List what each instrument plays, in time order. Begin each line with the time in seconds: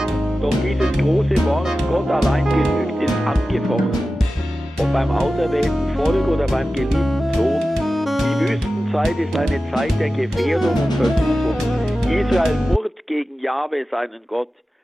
Already playing: trombone section F#3 G#3 C4 D#4
0.08 upright bass G#1, hollow-body jazz guitar G#2 F#3, kick, ride
0.12 hollow-body jazz guitar C4 D#4
0.38 trombone section D#3 F#3 G#3 C4
0.51 upright bass C2, hollow-body jazz guitar G#2 F#3 C4 D#4, kick, snare, hi-hat pedal, ride
0.79 grand piano G#3 C4 C#4 D#4 F4, trumpet section F4 C5 C#5 D#5
0.94 upright bass C#2, hollow-body jazz guitar C#3 F3 C4, kick, ride
0.98 hollow-body jazz guitar D#4
1.36 upright bass D#2, hollow-body jazz guitar C#3 F3 C4 D#4, trombone section F3 G#3 C4 D#4, kick, snare, hi-hat pedal, ride
1.64 trombone section G#3 C4 D#4 F4, trumpet section F4 C5 C#5 D#5
1.79 upright bass C2, hollow-body jazz guitar C#3 F3, kick, ride
1.83 hollow-body jazz guitar C4 D#4
2.04 trombone section G#3 C4 D#4 F4
2.22 upright bass C#2, hollow-body jazz guitar C#3 F3 C4 D#4, kick, snare, hi-hat pedal, ride
2.45 trombone section F3 B3 D#4 G#4
2.50 grand piano G#3 B3 D#4 F4 G#4, ride
2.64 upright bass F2, hollow-body jazz guitar F3 B3 D#4 G#4, kick, ride
2.89 trombone section F3 G#3 B3 D#4
3.07 upright bass A2, hollow-body jazz guitar F3 B3 D#4 G#4, trumpet section F4 G#4 B4 D#5, kick, snare, hi-hat pedal, ride
3.33 trombone section F3 G#3 D4 D#4, muted upright bass stroke, kick, ride
3.49 upright bass A#2, hollow-body jazz guitar A#2 G#3, high tom
3.54 hollow-body jazz guitar B3 D4
3.65 high tom
3.78 grand piano G#3 B3 D4 F4 A#4, high tom
3.92 upright bass F2, hollow-body jazz guitar A#2 G#3 B3 D4, snare, hi-hat pedal
4.21 muted upright bass stroke, kick, crash
4.35 upright bass D#2, hollow-body jazz guitar D#3 F#3 C#4, kick
4.40 hollow-body jazz guitar F4
4.77 upright bass C#2, hollow-body jazz guitar D#3 F#3 C#4 F4, kick, hi-hat pedal, ride
4.83 tenor saxophone C#4
5.07 grand piano F#3 A#3 C#4 D#4 F4, tenor saxophone F4
5.20 upright bass A#1, hollow-body jazz guitar D#3 F#3 C#4 F4, kick, ride
5.63 upright bass F1, hollow-body jazz guitar D#3 F#3 C#4, kick, hi-hat pedal, ride
5.67 tenor saxophone D#4, hollow-body jazz guitar F4
5.95 tenor saxophone C#4
6.05 upright bass G1, hollow-body jazz guitar D#3 G3 C#4, grand piano G3 A#3 C#4 D#4 E4, kick, ride
6.09 hollow-body jazz guitar E4
6.48 upright bass B1, hollow-body jazz guitar D#3 G3 C#4 E4, kick, hi-hat pedal, ride
6.63 upright bass A#1
6.77 upright bass G1, grand piano G3 A#3 C#4 D#4 G4, ride
6.91 upright bass C#2, hollow-body jazz guitar D#3 G3 C#4, tenor saxophone C#4, kick, ride
6.95 hollow-body jazz guitar E4
7.20 tenor saxophone E4
7.33 upright bass E2, hollow-body jazz guitar D#3 G3 C#4 E4, kick, hi-hat pedal, ride
7.61 ride
7.76 upright bass G#2, hollow-body jazz guitar G#3 B3 F#4, kick, ride
7.80 tenor saxophone D#4, hollow-body jazz guitar A#4
8.06 tenor saxophone C#4
8.19 upright bass A#2, hollow-body jazz guitar G#3 B3 F#4 A#4, kick, hi-hat pedal, ride
8.47 ride
8.62 upright bass G#2, hollow-body jazz guitar G#3 B3 F#4 A#4, kick, ride
9.04 upright bass F#2, hollow-body jazz guitar G#3 B3 F#4 A#4, kick, hi-hat pedal, ride
9.32 grand piano E3 G#3 B3 C#4 D#4, ride
9.47 upright bass E2, hollow-body jazz guitar C#3 B3 E4, kick, ride
9.51 hollow-body jazz guitar G#4
9.75 snare
9.89 upright bass G#2, hollow-body jazz guitar C#3 B3 E4 G#4, kick, hi-hat pedal, ride
10.32 upright bass F#2, hollow-body jazz guitar F#2 E3 A#3 C#4, kick, ride
10.36 tenor saxophone A#4
10.47 tenor saxophone G#4
10.56 tenor saxophone F#4
10.61 grand piano F#3 G#3 A#3 C#4 E4, snare
10.68 tenor saxophone F4
10.74 upright bass C#2, hollow-body jazz guitar F#2 E3 A#3 C#4, tenor saxophone E4, snare, hi-hat pedal
10.89 tenor saxophone G#3, snare
10.98 tenor saxophone C#4
11.03 snare
11.09 tenor saxophone E4
11.17 upright bass B1, hollow-body jazz guitar B2 D#3 G#3, grand piano F#3 G#3 B3 C#4 D#4, kick, crash
11.21 hollow-body jazz guitar C#4, tenor saxophone D#4
11.53 tenor saxophone B3
11.59 upright bass A#1, hollow-body jazz guitar B2 D#3 G#3 C#4, kick, hi-hat pedal, ride
11.63 tenor saxophone A#3
11.70 tenor saxophone B3
11.78 tenor saxophone A#3
11.83 tenor saxophone G#3
11.88 ride
11.95 tenor saxophone A#3
12.02 upright bass G#1, hollow-body jazz guitar B2 D#3 G#3 C#4, kick, ride
12.07 tenor saxophone B3
12.31 snare
12.44 upright bass F#1, hollow-body jazz guitar B2 D#3 G#3 C#4, kick, hi-hat pedal, ride
12.73 kick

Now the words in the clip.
Doch dieses große Wort, Gott allein genügt, ist angefochten. Ob beim auserwählten Volk oder beim geliebten Sohn, die Wüstenzeit ist eine Zeit der Gefährdung und Versuchung. Israel murrt gegen Jahwe, seinen Gott.